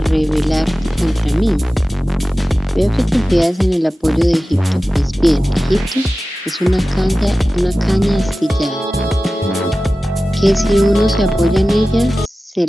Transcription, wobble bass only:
0, 0, Header, 1, 2, 480
1, 0, Start_track
1, 0, Key_signature, 3, "minor"
1, 0, Tempo, 612245
1, 45, Time_signature, 4, 2, 24, 8
1, 9609, End_track
2, 0, Start_track
2, 0, Title_t, "Wobble bass"
2, 0, Program_c, 0, 39
2, 0, Note_on_c, 0, 30, 91
2, 161, Note_off_c, 0, 30, 0
2, 182, Note_on_c, 0, 30, 98
2, 508, Note_off_c, 0, 30, 0
2, 525, Note_on_c, 0, 28, 97
2, 749, Note_off_c, 0, 28, 0
2, 765, Note_on_c, 0, 33, 101
2, 1095, Note_off_c, 0, 33, 0
2, 1095, Note_on_c, 0, 32, 101
2, 1229, Note_off_c, 0, 32, 0
2, 1244, Note_on_c, 0, 35, 103
2, 1361, Note_off_c, 0, 35, 0
2, 1385, Note_on_c, 0, 30, 92
2, 1470, Note_off_c, 0, 30, 0
2, 1485, Note_on_c, 0, 30, 97
2, 1949, Note_off_c, 0, 30, 0
2, 1966, Note_on_c, 0, 30, 95
2, 2189, Note_off_c, 0, 30, 0
2, 2204, Note_on_c, 0, 33, 99
2, 2429, Note_off_c, 0, 33, 0
2, 2445, Note_on_c, 0, 30, 95
2, 2669, Note_off_c, 0, 30, 0
2, 3166, Note_on_c, 0, 35, 98
2, 3282, Note_off_c, 0, 35, 0
2, 3545, Note_on_c, 0, 42, 97
2, 3762, Note_off_c, 0, 42, 0
2, 3785, Note_on_c, 0, 30, 95
2, 4002, Note_off_c, 0, 30, 0
2, 4026, Note_on_c, 0, 30, 101
2, 4350, Note_off_c, 0, 30, 0
2, 4367, Note_on_c, 0, 28, 97
2, 4590, Note_off_c, 0, 28, 0
2, 5327, Note_on_c, 0, 30, 95
2, 5550, Note_off_c, 0, 30, 0
2, 5566, Note_on_c, 0, 33, 94
2, 5790, Note_off_c, 0, 33, 0
2, 5806, Note_on_c, 0, 30, 100
2, 6030, Note_off_c, 0, 30, 0
2, 6047, Note_on_c, 0, 33, 89
2, 6270, Note_off_c, 0, 33, 0
2, 6287, Note_on_c, 0, 30, 99
2, 6510, Note_off_c, 0, 30, 0
2, 7006, Note_on_c, 0, 35, 101
2, 7122, Note_off_c, 0, 35, 0
2, 7385, Note_on_c, 0, 42, 98
2, 7602, Note_off_c, 0, 42, 0
2, 8207, Note_on_c, 0, 28, 100
2, 8430, Note_off_c, 0, 28, 0
2, 8446, Note_on_c, 0, 33, 101
2, 8909, Note_off_c, 0, 33, 0
2, 8926, Note_on_c, 0, 35, 102
2, 9042, Note_off_c, 0, 35, 0
2, 9609, End_track
0, 0, End_of_file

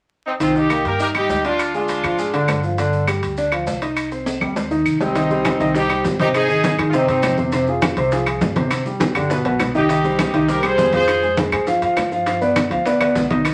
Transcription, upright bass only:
0, 0, Header, 1, 2, 480
1, 0, Start_track
1, 0, Key_signature, -3, "minor"
1, 0, Tempo, 296443
1, 656, Time_signature, 4, 2, 24, 8
1, 21911, End_track
2, 0, Start_track
2, 0, Title_t, "Upright bass"
2, 0, Program_c, 0, 32
2, 646, Note_on_c, 0, 36, 80
2, 1321, Note_off_c, 0, 36, 0
2, 1369, Note_on_c, 0, 43, 81
2, 2043, Note_off_c, 0, 43, 0
2, 2091, Note_on_c, 0, 38, 74
2, 3207, Note_off_c, 0, 38, 0
2, 3297, Note_on_c, 0, 44, 78
2, 3969, Note_off_c, 0, 44, 0
2, 4022, Note_on_c, 0, 43, 81
2, 5134, Note_off_c, 0, 43, 0
2, 5219, Note_on_c, 0, 38, 82
2, 5891, Note_off_c, 0, 38, 0
2, 5937, Note_on_c, 0, 36, 74
2, 7052, Note_off_c, 0, 36, 0
2, 7132, Note_on_c, 0, 39, 84
2, 7808, Note_off_c, 0, 39, 0
2, 7856, Note_on_c, 0, 36, 71
2, 8971, Note_off_c, 0, 36, 0
2, 9059, Note_on_c, 0, 36, 78
2, 9731, Note_off_c, 0, 36, 0
2, 9785, Note_on_c, 0, 32, 78
2, 10895, Note_off_c, 0, 32, 0
2, 10981, Note_on_c, 0, 44, 80
2, 11428, Note_off_c, 0, 44, 0
2, 11461, Note_on_c, 0, 43, 63
2, 11685, Note_off_c, 0, 43, 0
2, 11700, Note_on_c, 0, 41, 78
2, 12812, Note_off_c, 0, 41, 0
2, 12898, Note_on_c, 0, 36, 85
2, 13569, Note_off_c, 0, 36, 0
2, 13614, Note_on_c, 0, 31, 79
2, 14728, Note_off_c, 0, 31, 0
2, 14818, Note_on_c, 0, 31, 83
2, 15265, Note_off_c, 0, 31, 0
2, 15295, Note_on_c, 0, 35, 64
2, 15520, Note_off_c, 0, 35, 0
2, 15535, Note_on_c, 0, 36, 72
2, 16648, Note_off_c, 0, 36, 0
2, 16731, Note_on_c, 0, 36, 78
2, 17404, Note_off_c, 0, 36, 0
2, 17451, Note_on_c, 0, 41, 77
2, 18565, Note_off_c, 0, 41, 0
2, 18657, Note_on_c, 0, 44, 83
2, 19103, Note_off_c, 0, 44, 0
2, 19135, Note_on_c, 0, 44, 66
2, 19359, Note_off_c, 0, 44, 0
2, 19380, Note_on_c, 0, 43, 73
2, 20489, Note_off_c, 0, 43, 0
2, 20573, Note_on_c, 0, 38, 83
2, 21244, Note_off_c, 0, 38, 0
2, 21291, Note_on_c, 0, 36, 76
2, 21911, Note_off_c, 0, 36, 0
2, 21911, End_track
0, 0, End_of_file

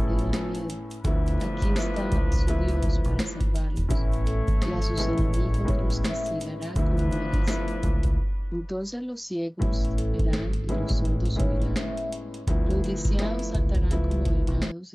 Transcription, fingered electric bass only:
0, 0, Header, 1, 2, 480
1, 0, Start_track
1, 0, Key_signature, 3, "major"
1, 0, Tempo, 714286
1, 702, Time_signature, 4, 2, 24, 8
1, 9890, End_track
2, 0, Start_track
2, 0, Title_t, "Fingered electric bass"
2, 0, Program_c, 0, 33
2, 0, Note_on_c, 0, 33, 90
2, 197, Note_off_c, 0, 33, 0
2, 705, Note_on_c, 0, 38, 114
2, 917, Note_off_c, 0, 38, 0
2, 1427, Note_on_c, 0, 37, 94
2, 2023, Note_off_c, 0, 37, 0
2, 2054, Note_on_c, 0, 35, 93
2, 2135, Note_off_c, 0, 35, 0
2, 2534, Note_on_c, 0, 28, 86
2, 2615, Note_off_c, 0, 28, 0
2, 2625, Note_on_c, 0, 33, 104
2, 2966, Note_off_c, 0, 33, 0
2, 3012, Note_on_c, 0, 32, 89
2, 3437, Note_off_c, 0, 32, 0
2, 3489, Note_on_c, 0, 33, 93
2, 3786, Note_off_c, 0, 33, 0
2, 3824, Note_on_c, 0, 33, 91
2, 4037, Note_off_c, 0, 33, 0
2, 4544, Note_on_c, 0, 38, 108
2, 4756, Note_off_c, 0, 38, 0
2, 5266, Note_on_c, 0, 37, 94
2, 5492, Note_off_c, 0, 37, 0
2, 6464, Note_on_c, 0, 33, 99
2, 6806, Note_off_c, 0, 33, 0
2, 6851, Note_on_c, 0, 32, 88
2, 7276, Note_off_c, 0, 32, 0
2, 7329, Note_on_c, 0, 33, 91
2, 7626, Note_off_c, 0, 33, 0
2, 7665, Note_on_c, 0, 33, 84
2, 7877, Note_off_c, 0, 33, 0
2, 8384, Note_on_c, 0, 38, 110
2, 8597, Note_off_c, 0, 38, 0
2, 9106, Note_on_c, 0, 37, 93
2, 9702, Note_off_c, 0, 37, 0
2, 9732, Note_on_c, 0, 35, 89
2, 9814, Note_off_c, 0, 35, 0
2, 9890, End_track
0, 0, End_of_file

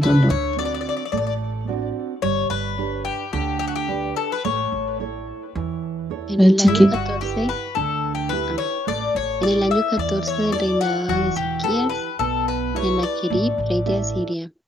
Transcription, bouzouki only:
0, 0, Header, 1, 2, 480
1, 0, Start_track
1, 0, Tempo, 553506
1, 18, Time_signature, 4, 2, 24, 8
1, 12435, End_track
2, 0, Start_track
2, 0, Title_t, "Bouzouki"
2, 0, Program_c, 0, 25
2, 26, Note_on_c, 0, 71, 100
2, 258, Note_off_c, 0, 71, 0
2, 261, Note_on_c, 0, 73, 94
2, 505, Note_off_c, 0, 73, 0
2, 509, Note_on_c, 0, 74, 86
2, 555, Note_off_c, 0, 74, 0
2, 566, Note_on_c, 0, 74, 59
2, 625, Note_off_c, 0, 74, 0
2, 645, Note_on_c, 0, 74, 65
2, 691, Note_off_c, 0, 74, 0
2, 701, Note_on_c, 0, 74, 58
2, 758, Note_off_c, 0, 74, 0
2, 770, Note_on_c, 0, 74, 62
2, 826, Note_off_c, 0, 74, 0
2, 838, Note_on_c, 0, 74, 53
2, 892, Note_off_c, 0, 74, 0
2, 914, Note_on_c, 0, 74, 59
2, 961, Note_off_c, 0, 74, 0
2, 971, Note_on_c, 0, 74, 60
2, 1008, Note_off_c, 0, 74, 0
2, 1018, Note_on_c, 0, 74, 68
2, 1080, Note_off_c, 0, 74, 0
2, 1098, Note_on_c, 0, 74, 58
2, 1153, Note_off_c, 0, 74, 0
2, 1928, Note_on_c, 0, 73, 106
2, 2165, Note_off_c, 0, 73, 0
2, 2168, Note_on_c, 0, 71, 97
2, 2618, Note_off_c, 0, 71, 0
2, 2642, Note_on_c, 0, 67, 85
2, 2872, Note_off_c, 0, 67, 0
2, 2887, Note_on_c, 0, 67, 84
2, 3106, Note_off_c, 0, 67, 0
2, 3116, Note_on_c, 0, 67, 84
2, 3182, Note_off_c, 0, 67, 0
2, 3187, Note_on_c, 0, 66, 74
2, 3253, Note_off_c, 0, 66, 0
2, 3257, Note_on_c, 0, 67, 84
2, 3590, Note_off_c, 0, 67, 0
2, 3611, Note_on_c, 0, 69, 83
2, 3737, Note_off_c, 0, 69, 0
2, 3748, Note_on_c, 0, 71, 83
2, 3852, Note_off_c, 0, 71, 0
2, 3856, Note_on_c, 0, 73, 87
2, 4302, Note_off_c, 0, 73, 0
2, 5792, Note_on_c, 0, 64, 80
2, 6015, Note_on_c, 0, 66, 77
2, 6030, Note_off_c, 0, 64, 0
2, 6238, Note_off_c, 0, 66, 0
2, 6252, Note_on_c, 0, 67, 71
2, 6477, Note_off_c, 0, 67, 0
2, 6493, Note_on_c, 0, 71, 78
2, 6717, Note_off_c, 0, 71, 0
2, 6720, Note_on_c, 0, 69, 80
2, 7061, Note_off_c, 0, 69, 0
2, 7065, Note_on_c, 0, 67, 75
2, 7191, Note_on_c, 0, 71, 86
2, 7204, Note_off_c, 0, 67, 0
2, 7436, Note_off_c, 0, 71, 0
2, 7439, Note_on_c, 0, 73, 86
2, 7695, Note_off_c, 0, 73, 0
2, 7701, Note_on_c, 0, 74, 97
2, 7941, Note_off_c, 0, 74, 0
2, 7945, Note_on_c, 0, 73, 89
2, 8164, Note_off_c, 0, 73, 0
2, 8178, Note_on_c, 0, 74, 89
2, 8417, Note_off_c, 0, 74, 0
2, 8421, Note_on_c, 0, 76, 85
2, 8642, Note_off_c, 0, 76, 0
2, 8666, Note_on_c, 0, 74, 94
2, 8884, Note_off_c, 0, 74, 0
2, 8909, Note_on_c, 0, 73, 88
2, 9123, Note_off_c, 0, 73, 0
2, 9126, Note_on_c, 0, 74, 101
2, 9370, Note_off_c, 0, 74, 0
2, 9373, Note_on_c, 0, 78, 99
2, 9619, Note_on_c, 0, 66, 100
2, 9622, Note_off_c, 0, 78, 0
2, 9850, Note_off_c, 0, 66, 0
2, 9854, Note_on_c, 0, 67, 83
2, 10092, Note_on_c, 0, 69, 87
2, 10102, Note_off_c, 0, 67, 0
2, 10311, Note_off_c, 0, 69, 0
2, 10315, Note_on_c, 0, 71, 84
2, 10548, Note_off_c, 0, 71, 0
2, 10573, Note_on_c, 0, 69, 89
2, 10798, Note_off_c, 0, 69, 0
2, 10823, Note_on_c, 0, 71, 86
2, 11067, Note_off_c, 0, 71, 0
2, 11067, Note_on_c, 0, 73, 94
2, 11285, Note_off_c, 0, 73, 0
2, 11300, Note_on_c, 0, 74, 82
2, 12435, Note_off_c, 0, 74, 0
2, 12435, End_track
0, 0, End_of_file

